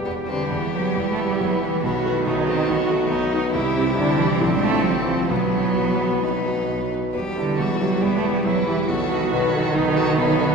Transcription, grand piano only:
\new Staff \with { instrumentName = "Grand piano" } { \time 4/4 \key e \minor \tempo 4 = 138 <e,, e,>8 <g g' b'>8 <e,, e,>8 <g g' b'>8 <e,, e,>8 <g g' b'>8 <e,, e,>8 <g g' b'>8 | <b,, b,>8 <a fis' b'>8 <b,, b,>8 <a fis' b'>8 <b,, b,>8 <a fis' b'>8 <b,, b,>8 <a fis' b'>8 | <c, c>8 <c' e' g'>8 <c, c>8 <c' e' g'>8 <a,, a,>8 <c' f'>8 <a,, a,>8 <c' f'>8 | <b,, b,>8 <b e' fis'>8 <b,, b,>8 <b e' fis'>8 <b,, b,>8 <b dis' fis'>8 <b,, b,>8 <b dis' fis'>8 |
<e,, e,>8 <b e' g'>8 <e,, e,>8 <b e' g'>8 <e,, e,>8 <b e' g'>8 <e,, e,>8 <b e' g'>8 | <b,, b,>8 <b fis' a'>8 <b,, b,>8 <b fis' a'>8 <b,, b,>8 <b fis' a'>8 <b,, b,>8 <b fis' a'>8 | }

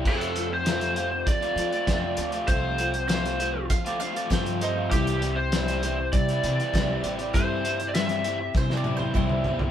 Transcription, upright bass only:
\new Staff \with { instrumentName = "Upright bass" } { \clef bass \time 4/4 \key f \major \tempo 4 = 99 f,2 f8 f16 r16 f,8 d,8 | c,2 f4 g,4 | c,2 c8 c16 r16 c,8 a,,8 | g,2 c4 c,4 | }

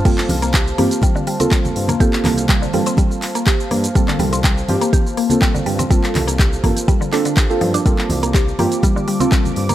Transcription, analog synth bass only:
\new Staff \with { instrumentName = "Analog synth bass" } { \clef bass \time 4/4 \key g \minor \tempo 4 = 123 g,,8 c,4 g,8 r4. g,8 | g,,8 c,4 g,8 r4. g,8 | g,,8 c,4 g,8 r4. g,8 | g,,8 c,4 g,8 r4. g,8 |
g,,8 c,4 g,8 r4. g,8 | }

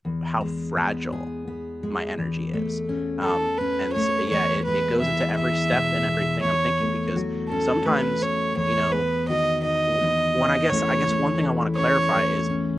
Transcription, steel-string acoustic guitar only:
\new Staff \with { instrumentName = "Steel-string acoustic guitar" } { \time 6/8 \key e \major \tempo 4. = 56 << { r8 gis8 b8 gis'8 b8 gis8 | r8 a8 cis'4 cis'8 a8 | r8 gis8 gis'8 b8 gis8 b8 | r8 a8 fis'8 cis'8 a8 cis'8 |
r8 b8 fis'8 dis'8 b8 dis'8 | <e a cis' e'>8 a8 e'8 cis'8 a8 cis'8 | } \\ { e,2. | e,2. | e,4 e4 b,4 | e,4 fis4 e,4 |
e,4 dis4 e,4 | e,4 e4 e,4 | } >> }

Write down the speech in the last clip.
how fragile my energy is. Um, and so, yeah, it, it goes into every step and everything I'm thinking because sometimes, you know, when I guess I guess one thing I want to clarify is